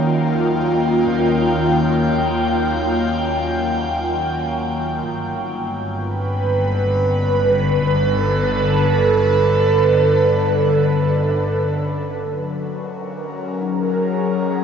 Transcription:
0.00 5.04 D#2 medium
0.00 5.08 D#3 medium
0.00 12.25 F#3 medium
0.00 5.08 A#3 medium
0.00 12.34 C#4 medium
0.00 5.07 F4 medium
0.00 6.60 G5 medium
5.08 12.21 G1 medium
5.92 12.25 B4 medium
6.28 12.27 D3 medium
7.75 12.27 A4 medium
12.25 14.64 F#3 medium
12.25 14.64 G#3 medium
12.25 14.64 A#3 medium
12.68 14.64 A#4 medium
12.81 14.64 C#4 medium
13.45 14.64 G#4 medium
13.60 14.64 D#4 medium

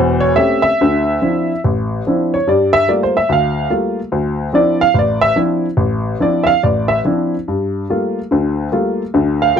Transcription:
0.00 0.32 E1 medium
0.00 0.32 E2 medium
0.00 0.22 C5 medium
0.20 0.36 C#5 medium
0.36 0.67 A3 medium
0.36 0.67 C4 soft
0.36 0.67 C#4 medium
0.36 0.67 G4 medium
0.36 0.61 E5 medium
0.62 1.58 E5 loud
0.81 1.17 D2 medium
0.81 1.17 D3 medium
1.21 1.51 F3 medium
1.21 1.51 C4 soft
1.21 1.51 D4 soft
1.21 1.51 E4 soft
1.64 2.00 A1 medium
2.07 2.34 F3 soft
2.07 2.35 C4 soft
2.07 2.35 D4 soft
2.07 2.35 E4 medium
2.34 2.47 C#5 medium
2.47 2.83 G2 medium
2.47 2.83 G3 medium
2.47 2.74 D5 medium
2.73 2.87 E5 loud
2.88 3.16 G3 medium
2.88 3.17 A3 soft
2.88 3.17 A#3 soft
2.88 3.17 F4 medium
2.88 3.02 D5 medium
3.03 3.16 C5 medium
3.17 3.30 E5 medium
3.29 3.65 D2 medium
3.29 3.69 F5 medium
3.70 3.98 G3 soft
3.70 3.99 A3 soft
3.70 3.98 A#3 soft
3.70 3.99 F4 medium
4.12 4.48 D2 medium
4.53 4.82 F3 soft
4.53 4.82 C4 soft
4.53 4.82 D4 medium
4.53 4.82 E4 medium
4.53 4.80 D5 medium
4.81 4.95 F5 loud
4.94 5.31 A1 medium
4.99 5.23 D5 medium
5.21 5.36 E5 loud
5.36 5.65 F3 medium
5.36 5.65 C4 soft
5.36 5.65 D4 soft
5.36 5.65 E4 medium
5.77 6.14 A1 medium
6.20 6.49 F3 medium
6.20 6.49 C4 soft
6.20 6.49 D4 soft
6.20 6.49 E4 medium
6.20 6.48 D5 medium
6.44 6.46 E5 medium
6.44 6.61 F5 loud
6.63 7.00 A1 medium
6.63 6.89 D5 medium
6.88 6.98 E5 medium
7.05 7.33 F3 soft
7.05 7.34 C4 soft
7.05 7.34 D4 soft
7.05 7.34 E4 medium
7.48 7.84 G2 medium
7.89 8.18 G3 soft
7.89 8.18 A3 soft
7.89 8.18 A#3 soft
7.89 8.18 F4 medium
8.31 8.68 D2 medium
8.31 8.67 D3 medium
8.71 9.01 G3 medium
8.71 9.01 A3 medium
8.71 9.01 A#3 soft
8.71 9.02 F4 medium
9.14 9.50 D2 medium
9.14 9.50 D3 medium
9.42 9.56 F5 medium
9.56 9.60 G3 medium
9.56 9.60 A3 soft
9.56 9.60 A#3 soft
9.56 9.60 F4 medium

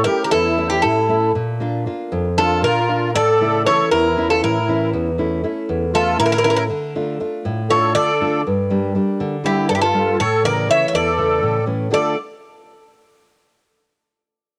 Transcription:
0.04 0.47 A3 soft
0.04 0.47 C#4 soft
0.04 0.48 E4 medium
0.04 0.24 G4 medium
0.04 0.23 A#4 medium
0.24 0.31 G4 medium
0.24 0.31 A#4 medium
0.31 0.82 E2 medium
0.31 0.68 E4 medium
0.31 0.68 A4 loud
0.58 0.99 A3 medium
0.58 0.99 C#4 medium
0.58 0.99 E4 medium
0.70 0.83 E4 medium
0.70 0.82 G4 medium
0.82 1.34 A2 medium
0.82 1.32 E4 medium
0.82 1.31 A4 medium
1.09 1.30 A3 medium
1.09 1.30 C#4 medium
1.09 1.30 E4 medium
1.35 1.85 A#2 medium
1.60 1.85 A#3 medium
1.60 1.86 D4 soft
1.60 1.85 F4 medium
1.86 2.27 A#3 soft
1.86 2.28 D4 soft
1.86 2.28 F4 medium
2.12 2.62 F2 medium
2.38 2.79 A#3 medium
2.38 2.79 D4 medium
2.38 2.62 F4 medium
2.38 2.79 F4 medium
2.38 2.62 A4 medium
2.62 3.12 A#2 medium
2.62 3.11 F4 medium
2.62 3.15 A#4 medium
2.89 3.09 A#3 medium
2.89 3.09 D4 soft
2.89 3.10 F4 medium
3.15 3.64 A2 medium
3.15 3.62 A4 loud
3.15 3.66 D5 loud
3.41 3.82 C#3 soft
3.41 3.81 A3 medium
3.41 3.65 E4 medium
3.65 4.07 E3 soft
3.65 4.07 C#4 soft
3.65 4.07 E4 medium
3.65 3.89 A4 medium
3.65 3.90 C#5 loud
3.91 4.41 E2 medium
3.91 4.27 E4 medium
3.91 4.30 A#4 medium
4.17 4.57 E3 medium
4.17 4.58 C#4 soft
4.17 4.58 E4 medium
4.28 4.41 F4 medium
4.28 4.42 A4 medium
4.42 4.92 A2 medium
4.42 4.89 E4 medium
4.42 4.90 A#4 medium
4.68 5.09 E3 medium
4.68 5.09 C#4 soft
4.68 5.09 E4 medium
4.93 5.42 E2 medium
5.18 5.43 A3 medium
5.18 5.43 C#4 soft
5.18 5.43 E4 medium
5.44 5.84 A3 soft
5.44 5.84 C#4 soft
5.44 5.84 E4 medium
5.69 6.18 E2 medium
5.94 6.34 A3 medium
5.94 6.35 C#4 medium
5.94 6.17 F4 medium
5.94 6.19 A4 medium
5.94 6.35 E5 medium
6.19 6.68 A2 medium
6.19 6.66 E4 medium
6.19 6.24 A#4 loud
6.26 6.31 A#4 medium
6.32 6.37 A#4 medium
6.38 6.43 A#4 medium
6.44 6.65 A3 medium
6.44 6.65 C#4 soft
6.44 6.65 E4 medium
6.44 6.49 A#4 medium
6.50 6.55 A#4 medium
6.57 6.63 A#4 medium
6.70 7.19 D3 medium
6.96 7.19 A3 medium
6.96 7.19 D4 medium
6.96 7.19 F4 medium
7.20 7.60 A3 soft
7.20 7.61 D4 soft
7.20 7.61 F4 medium
7.45 7.94 A2 medium
7.70 8.10 A3 medium
7.70 8.10 D4 soft
7.70 8.10 F4 medium
7.70 7.93 A4 medium
7.70 7.95 C#5 medium
7.95 8.44 D3 medium
7.95 8.42 A4 medium
7.95 8.42 D5 loud
8.21 8.41 A3 medium
8.21 8.41 D4 soft
8.21 8.41 F4 medium
8.47 8.95 G2 medium
8.70 8.94 G3 medium
8.70 8.94 A#3 medium
8.70 8.94 D4 medium
8.95 9.35 G3 soft
8.95 9.35 A#3 soft
8.95 9.35 D4 medium
9.20 9.69 D3 medium
9.44 9.84 G3 medium
9.44 9.84 A#3 medium
9.44 9.85 D4 medium
9.44 9.68 E4 medium
9.44 9.69 G4 medium
9.69 10.18 G2 medium
9.69 9.75 D4 medium
9.69 9.74 A4 medium
9.75 9.81 E4 medium
9.75 9.81 G4 medium
9.82 10.17 F4 medium
9.82 10.17 A4 medium
9.94 10.14 G3 medium
9.94 10.14 A#3 soft
9.94 10.15 D4 medium
10.19 10.68 A2 medium
10.19 10.43 A4 medium
10.19 10.43 C#5 medium
10.44 10.84 C#3 medium
10.44 10.67 E3 medium
10.44 10.68 A#4 medium
10.44 10.68 D5 loud
10.68 11.08 E3 soft
10.68 11.08 A3 soft
10.68 11.09 E4 medium
10.68 10.87 C#5 medium
10.68 10.87 E5 loud
10.88 10.94 C#5 medium
10.88 10.94 E5 medium
10.93 11.42 E2 medium
10.93 11.65 A4 medium
10.93 11.65 D5 medium
11.18 11.58 C#3 medium
11.18 11.58 E3 medium
11.18 11.58 A3 soft
11.43 11.91 A2 medium
11.66 11.87 E3 soft
11.66 11.87 A3 soft
11.66 11.87 C#4 medium
11.91 12.15 D3 medium
11.91 12.15 A3 soft
11.91 12.15 D4 medium
11.91 12.15 F4 medium
11.91 12.16 A4 medium
11.91 12.16 D5 medium

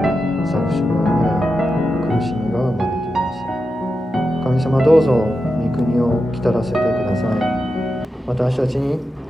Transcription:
0.04 2.07 F#1 medium
0.04 2.07 F#2 medium
0.04 1.58 E5 loud
0.22 0.70 C#3 medium
0.38 0.88 E3 medium
0.54 1.57 A#3 medium
0.72 1.04 C#3 medium
0.90 1.40 E3 medium
1.06 2.06 C#2 medium
1.06 1.22 C#3 medium
1.06 1.22 G#5 medium
1.23 1.75 C#3 medium
1.23 1.40 F#5 medium
1.42 1.92 E3 medium
1.42 1.58 D#5 medium
1.59 2.09 A#3 medium
1.59 2.07 E5 medium
1.77 2.10 C#3 medium
1.94 2.10 E3 medium
2.10 4.09 B1 medium
2.10 4.09 B2 medium
2.10 2.81 F#5 medium
2.46 3.13 F#3 soft
2.80 4.10 F#4 medium
2.80 3.14 G#5 medium
3.14 3.79 F#3 soft
3.14 3.48 A#5 loud
3.48 4.12 D#4 medium
3.48 4.12 F#5 medium
3.81 4.12 F#3 medium
4.14 6.07 E1 medium
4.14 6.07 E2 medium
4.14 4.81 F#5 medium
4.47 5.10 B2 soft
4.79 6.07 G#3 medium
4.79 5.47 E5 medium
5.12 5.76 B2 medium
5.44 6.08 D#3 medium
5.44 5.91 D#5 medium
5.77 6.08 B2 medium
6.10 8.05 B1 medium
6.10 8.05 B2 medium
6.42 7.06 F#3 medium
6.75 8.05 F#4 medium
6.75 7.44 D#5 loud
7.07 7.73 F#3 medium
7.41 8.05 D#4 medium
7.41 8.05 F#5 medium
7.75 8.05 F#3 medium

